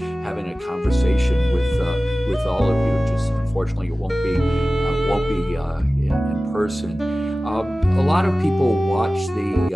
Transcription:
0.00 0.51 E2 medium
0.00 2.60 G#3 soft
0.00 0.82 B3 soft
0.00 2.60 D#4 soft
0.00 2.61 F#4 soft
0.00 0.61 F#4 medium
0.55 muted upright bass stroke soft
0.60 0.91 G#4 medium
0.84 1.68 B1 medium
0.84 2.60 B3 soft
0.84 2.59 C#4 soft
0.84 2.60 E4 soft
0.90 2.35 B4 medium
1.72 2.56 A#1 medium
2.33 2.61 D#5 medium
2.58 4.31 A1 medium
2.58 6.09 A#3 soft
2.58 4.34 C#4 soft
2.58 4.37 E4 soft
2.58 3.44 C#5 medium
2.64 6.11 G4 medium
4.10 4.42 A#4 medium
4.35 5.77 E1 medium
4.35 6.09 C#4 soft
4.35 6.09 E4 soft
4.40 5.83 A4 loud
5.80 6.07 C#2 medium
6.10 7.79 D2 medium
6.10 9.57 B3 soft
6.10 9.54 E4 soft
6.10 9.57 C#5 soft
6.10 9.57 F#5 medium
7.00 7.50 D4 medium
7.49 7.58 D#4 medium
7.57 7.86 E4 medium
7.82 9.52 F#2 medium
7.82 8.45 F#4 medium
8.43 9.27 G4 loud
9.28 9.69 F#4 medium
9.53 9.69 F#2 medium
9.53 9.69 A3 medium
9.53 9.69 C4 soft
9.53 9.69 E4 soft
9.58 9.69 G#4 medium

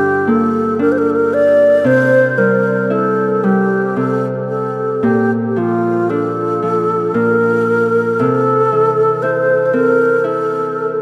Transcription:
0.00 1.89 G2 medium
0.00 1.89 D3 soft
0.00 0.33 A3 soft
0.00 0.74 C4 soft
0.00 0.79 D4 soft
0.00 0.31 G4 medium
0.27 3.49 A#3 soft
0.27 0.80 A4 medium
0.79 3.59 D4 soft
0.79 0.93 A#4 medium
0.92 1.00 C5 medium
0.98 1.11 A#4 medium
1.10 1.17 A4 medium
1.15 1.35 A#4 medium
1.34 1.88 D5 medium
1.84 3.95 C3 medium
1.84 2.40 C5 medium
2.38 3.43 G3 soft
2.38 2.93 A#4 medium
2.90 5.51 E4 soft
2.90 3.45 A4 medium
3.44 5.09 G3 soft
3.44 3.98 G4 medium
3.96 5.09 C3 soft
3.96 4.26 A4 medium
4.49 5.05 A4 medium
5.03 7.13 A#2 soft
5.03 5.31 G4 medium
5.49 5.60 G4 medium
5.56 6.61 F3 soft
5.56 6.11 F4 medium
6.10 8.90 D4 soft
6.10 7.16 A4 medium
6.62 8.24 F3 soft
7.14 8.24 A#2 soft
7.14 8.21 A#4 medium
8.20 11.02 C3 medium
8.20 9.24 A4 medium
8.72 11.02 E3 soft
9.22 10.24 E4 soft
9.22 9.66 C5 medium
9.66 9.75 C5 medium
9.73 11.02 C4 soft
9.73 10.27 A#4 medium
10.24 11.02 E4 soft
10.24 11.00 A4 medium

